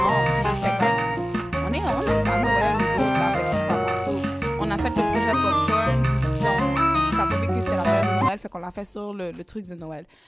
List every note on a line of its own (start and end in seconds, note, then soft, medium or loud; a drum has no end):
0.00 0.10 C4 medium
0.00 0.10 C6 medium
0.07 0.58 C2 medium
0.07 0.39 D#3 medium
0.07 0.43 A#3 medium
0.07 0.39 D#4 medium
0.07 0.39 D#5 medium
0.07 0.43 A#5 medium
0.07 high conga soft
0.07 short guiro medium
0.26 high conga soft
0.26 low conga medium
0.26 high timbale medium
0.26 long guiro medium
0.26 claves medium
0.44 0.74 G3 medium
0.44 0.52 G#3 medium
0.44 0.74 G4 medium
0.44 0.74 G5 medium
0.44 0.50 G#5 medium
0.44 high conga soft
0.44 low conga medium
0.44 high timbale medium
0.62 1.47 A#1 medium
0.62 0.79 G3 medium
0.62 0.79 G5 medium
0.62 high conga medium
0.62 low timbale medium
0.62 short guiro medium
0.80 1.10 C#3 medium
0.80 1.15 A#3 medium
0.80 1.11 C#4 medium
0.80 1.11 C#5 medium
0.80 1.15 A#5 medium
0.80 high conga medium
0.80 high timbale medium
0.80 short guiro medium
0.98 high conga soft
0.98 high timbale medium
0.98 long guiro medium
0.98 claves medium
1.16 1.47 F3 medium
1.16 1.47 F4 medium
1.16 1.47 F5 medium
1.16 high conga soft
1.34 high conga medium
1.34 high timbale medium
1.34 short guiro medium
1.52 1.86 D#2 medium
1.52 1.68 C#4 medium
1.52 1.68 C#5 medium
1.52 1.68 C#6 medium
1.52 high conga soft
1.52 high timbale medium
1.52 short guiro medium
1.52 claves medium
1.71 1.86 A#3 medium
1.71 1.86 A#4 medium
1.71 1.86 A#5 medium
1.71 high conga soft
1.71 long guiro medium
1.89 2.06 A#1 medium
1.89 2.04 C#4 medium
1.89 2.04 C#5 medium
1.89 2.04 C#6 medium
1.89 high conga soft
1.89 high timbale medium
2.06 2.91 G#1 medium
2.06 2.23 D#3 medium
2.06 2.37 A#3 medium
2.06 2.37 A#4 medium
2.06 2.24 D#5 medium
2.06 2.37 A#5 medium
2.06 high conga medium
2.06 high timbale medium
2.06 short guiro medium
2.25 2.45 F3 medium
2.25 2.45 F5 medium
2.25 high conga medium
2.25 high timbale medium
2.25 short guiro medium
2.25 claves medium
2.43 2.59 C3 medium
2.43 2.62 A#3 medium
2.43 2.59 C4 medium
2.43 2.59 C5 medium
2.43 2.63 A#5 loud
2.43 high conga soft
2.43 long guiro medium
2.60 2.91 D#3 medium
2.60 2.76 G#3 medium
2.60 2.91 D#4 medium
2.60 2.92 D#5 medium
2.60 2.75 G#5 medium
2.60 high conga soft
2.74 2.81 A3 medium
2.74 2.80 A5 medium
2.78 2.99 A#3 medium
2.78 3.00 A#5 medium
2.78 high conga medium
2.78 high timbale medium
2.78 short guiro medium
2.78 claves medium
2.97 3.48 D#2 medium
2.97 3.28 C3 medium
2.97 3.37 G3 medium
2.97 3.28 C4 medium
2.97 3.28 C5 medium
2.97 3.36 G5 loud
2.97 high conga soft
2.97 short guiro medium
3.15 high conga soft
3.15 low conga medium
3.15 high timbale medium
3.15 long guiro medium
3.15 claves medium
3.34 3.63 D#3 medium
3.34 3.54 F3 medium
3.34 3.64 D#4 medium
3.34 3.64 D#5 medium
3.34 3.55 F5 medium
3.34 high conga soft
3.34 low conga medium
3.34 high timbale medium
3.52 4.36 F#2 medium
3.52 3.73 D#3 medium
3.52 3.74 D#5 medium
3.52 high conga medium
3.52 short guiro medium
3.69 3.99 A#2 medium
3.69 4.07 F#3 medium
3.69 4.00 A#3 medium
3.69 4.00 A#4 medium
3.69 4.07 F#5 medium
3.69 high conga medium
3.69 high timbale medium
3.69 short guiro medium
3.88 high conga soft
3.88 high timbale medium
3.88 long guiro medium
3.88 claves medium
4.06 4.36 C#3 medium
4.06 4.36 C#4 medium
4.06 4.36 C#5 medium
4.06 high conga soft
4.24 high conga medium
4.24 high timbale medium
4.24 short guiro medium
4.42 4.76 C#2 medium
4.42 4.57 A#3 medium
4.42 4.57 A#4 medium
4.42 4.57 A#5 medium
4.42 high conga soft
4.42 high timbale medium
4.42 short guiro medium
4.42 claves medium
4.60 4.75 E3 medium
4.60 4.75 E4 medium
4.60 4.75 E5 medium
4.60 high conga soft
4.60 long guiro medium
4.78 4.95 D#2 medium
4.78 4.93 A#3 medium
4.78 4.93 A#4 medium
4.78 4.94 A#5 medium
4.78 high conga soft
4.78 high timbale medium
4.96 5.81 F2 medium
4.96 5.26 E3 medium
4.96 5.16 G#3 medium
4.96 5.26 E4 medium
4.96 5.26 E5 medium
4.96 5.17 G#5 medium
4.96 high conga medium
4.96 short guiro medium
5.13 5.34 A#3 medium
5.13 5.35 A#5 medium
5.13 high conga medium
5.13 low timbale medium
5.13 short guiro medium
5.13 claves medium
5.32 5.47 C3 medium
5.32 5.47 C4 medium
5.32 5.53 D#4 medium
5.32 5.48 C5 medium
5.32 5.54 D#6 loud
5.32 high conga soft
5.32 long guiro medium
5.50 5.80 D#3 medium
5.50 5.68 D4 medium
5.50 5.80 D#4 medium
5.50 5.81 D#5 medium
5.50 5.69 D6 medium
5.50 high conga soft
5.68 5.86 D#4 medium
5.68 5.86 D#6 medium
5.68 high conga medium
5.68 high timbale medium
5.68 short guiro medium
5.68 claves medium
5.85 6.36 C2 medium
5.85 6.16 C3 medium
5.85 6.16 C4 medium
5.85 6.16 C5 medium
5.85 high conga soft
5.85 short guiro medium
6.04 high conga soft
6.04 low conga medium
6.04 high timbale medium
6.04 long guiro medium
6.04 claves medium
6.22 6.53 D#3 medium
6.22 6.53 D#4 medium
6.22 6.53 D#5 medium
6.22 high conga soft
6.22 low conga medium
6.22 high timbale medium
6.40 7.25 C#2 medium
6.40 6.62 A#3 medium
6.40 6.61 A#5 medium
6.40 high conga medium
6.40 short guiro medium
6.58 6.89 C#3 medium
6.58 6.79 C4 medium
6.58 6.89 C#4 medium
6.58 6.89 C#5 medium
6.58 6.78 C6 medium
6.58 high conga medium
6.58 high timbale medium
6.58 short guiro medium
6.76 6.96 E4 medium
6.76 6.96 E6 loud
6.76 high conga soft
6.76 high timbale loud
6.76 long guiro medium
6.76 claves medium
6.95 7.24 E3 medium
6.95 7.12 D#4 medium
6.95 7.25 E4 medium
6.95 7.25 E5 medium
6.95 7.13 D#6 loud
6.95 high conga soft
7.12 7.30 E4 medium
7.12 7.30 E6 medium
7.12 high conga loud
7.12 high timbale medium
7.12 short guiro medium
7.30 7.64 F#2 loud
7.30 7.46 C#4 medium
7.30 7.46 C#5 medium
7.30 7.46 C#6 medium
7.30 high conga soft
7.30 high timbale medium
7.30 short guiro medium
7.30 claves medium
7.48 7.63 F#3 medium
7.48 7.64 F#4 medium
7.48 7.64 F#5 medium
7.48 high conga soft
7.48 long guiro medium
7.66 7.84 F#2 medium
7.66 7.82 C#4 medium
7.66 7.82 C#5 medium
7.66 7.82 C#6 medium
7.66 high conga soft
7.66 high timbale medium
7.84 8.29 G#2 medium
7.84 8.04 E3 medium
7.84 8.15 F#3 medium
7.84 8.15 F#4 medium
7.84 8.05 E5 medium
7.84 8.15 F#5 medium
7.84 high conga medium
7.84 high timbale medium
7.84 short guiro medium
8.02 8.23 F#3 medium
8.02 8.23 F#5 loud
8.02 high conga medium
8.02 high timbale medium
8.02 short guiro medium
8.02 claves medium
8.21 8.29 C3 medium
8.21 8.29 C4 medium
8.21 8.29 C4 loud
8.21 8.29 C5 medium
8.21 8.29 C6 loud
8.21 high conga soft
8.21 long guiro medium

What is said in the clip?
Non, puis j'étais comme... On, est, on aime ça, Noël, nous autres, là, fait que pourquoi pas. So, on a fait le projet Popcorn, puis ça a tombé que c'était la période de Noël, fait qu'on l'a fait sur le, le truc de Noël.